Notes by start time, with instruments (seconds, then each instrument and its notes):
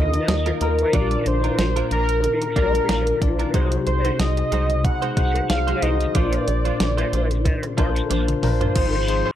Already playing: analog synth bass D#2, tine electric piano D#3 D#4 F4 A#4 D#5, analog synth lead D#5
0.14 muted clean electric guitar stroke, closed hi-hat
0.28 analog synth bass D#2, muted clean electric guitar stroke, snare, closed hi-hat
0.46 clean electric guitar A#3 D#4 F4 A#4, closed hi-hat
0.60 analog synth bass D#2, clean electric guitar A#3 D#4 F4 A#4, tine electric piano D#4 F4 A#4 D#5, analog synth lead A#4, closed hi-hat
0.79 muted clean electric guitar stroke, closed hi-hat
0.93 analog synth bass A#1, tine electric piano A#2 D4 F4 A#4 D5, clean electric guitar A#3 D4 F4 A#4, analog synth lead D5, kick, closed hi-hat
1.11 closed hi-hat
1.26 analog synth bass A#1, analog synth lead C5, muted clean electric guitar stroke, closed hi-hat
1.44 clean electric guitar A#3 D4 F4 A#4, closed hi-hat
1.59 analog synth bass A#1, snare, closed hi-hat
1.76 clean electric guitar A#3 D4 F4 A#4, closed hi-hat
1.91 analog synth bass A#1, clean electric guitar A#3 D4 F4 A#4, analog synth lead A#4, closed hi-hat
2.09 closed hi-hat
2.24 muted clean electric guitar stroke, closed hi-hat
2.42 muted clean electric guitar stroke, closed hi-hat
2.56 analog synth bass A#1, clean electric guitar A#3 D4 F4 A#4, tine electric piano D4 F4 A#4 D5, analog synth lead A#4, kick, closed hi-hat
2.74 muted clean electric guitar stroke, closed hi-hat
2.88 analog synth bass A#1, clean electric guitar A#3 D4 F4 A#4, snare, closed hi-hat
3.07 muted clean electric guitar stroke, closed hi-hat
3.21 analog synth bass A#1, tine electric piano D4 F4 A#4 D5, muted clean electric guitar stroke, kick, closed hi-hat
3.39 clean electric guitar A#3 D4 F4 A#4, closed hi-hat
3.54 analog synth bass C2, tine electric piano C3 D#4 F#4 G#4 C5, clean electric guitar G#3 D#4 F#4 C5, kick, closed hi-hat
3.72 muted clean electric guitar stroke, closed hi-hat
3.87 analog synth bass C2, analog synth lead C5, muted clean electric guitar stroke, closed hi-hat
4.05 clean electric guitar G#3 D#4 F#4 C5, closed hi-hat
4.19 analog synth bass C2, analog synth lead D#5, muted clean electric guitar stroke, snare, closed hi-hat
4.37 muted clean electric guitar stroke, closed hi-hat
4.52 analog synth bass C2, clean electric guitar G#3 D#4 F#4 C5, closed hi-hat
4.70 muted clean electric guitar stroke, closed hi-hat
4.84 analog synth lead F#5, muted clean electric guitar stroke, kick, closed hi-hat
5.02 clean electric guitar G#3 D#4 F#4 C5, closed hi-hat
5.17 analog synth bass C2, tine electric piano D#4 F#4 G#4 C5, analog synth lead F#5, muted clean electric guitar stroke, kick, closed hi-hat
5.35 muted clean electric guitar stroke, closed hi-hat
5.49 analog synth bass C2, analog synth lead F5, muted clean electric guitar stroke, snare, closed hi-hat
5.67 clean electric guitar G#3 D#4 F#4 C5, closed hi-hat
5.82 analog synth bass C2, clean electric guitar G#3 D#4 F#4 C5, tine electric piano D#4 F#4 G#4 C5, analog synth lead D#5, closed hi-hat
6.01 muted clean electric guitar stroke, closed hi-hat
6.15 analog synth bass A#1, tine electric piano A#2 D4 F4 A#4 C5, clean electric guitar A#3 D4 F4 C5, analog synth lead D5, kick, closed hi-hat
6.33 closed hi-hat
6.47 analog synth bass A#1, muted clean electric guitar stroke, closed hi-hat
6.65 clean electric guitar A#3 D4 F4 C5, closed hi-hat
6.80 analog synth bass A#1, snare, closed hi-hat
6.98 clean electric guitar A#3 D4 F4 C5, closed hi-hat
7.12 analog synth bass A#1, clean electric guitar A#3 D4 F4 C5, closed hi-hat
7.31 muted clean electric guitar stroke, closed hi-hat
7.45 muted clean electric guitar stroke, kick, closed hi-hat
7.63 muted clean electric guitar stroke, closed hi-hat
7.77 analog synth bass A#1, clean electric guitar A#3 D4 F4 C5, tine electric piano D4 F4 A#4 C5, kick, closed hi-hat
7.96 muted clean electric guitar stroke, closed hi-hat
8.10 analog synth bass A#1, clean electric guitar A#3 D4 F4 C5, closed hi-hat, high tom
8.28 muted clean electric guitar stroke, closed hi-hat, mid tom
8.43 analog synth bass A#1, tine electric piano D4 F4 A#4 C5, analog synth lead C5, muted clean electric guitar stroke, mid tom, open hi-hat
8.61 clean electric guitar A#3 D4 F4 C5, closed hi-hat, floor tom
8.75 analog synth bass G#1, tine electric piano G#2 D#4 F4 G#4 C5, string machine D#3 F3 G#3 C4 F4, clean electric guitar C4 F4 G#4 C5, kick, closed hi-hat, crash
8.93 muted clean electric guitar stroke
9.08 tine electric piano D#4 F4 G#4 C5, muted clean electric guitar stroke, closed hi-hat
9.26 clean electric guitar C4 F4 G#4 C5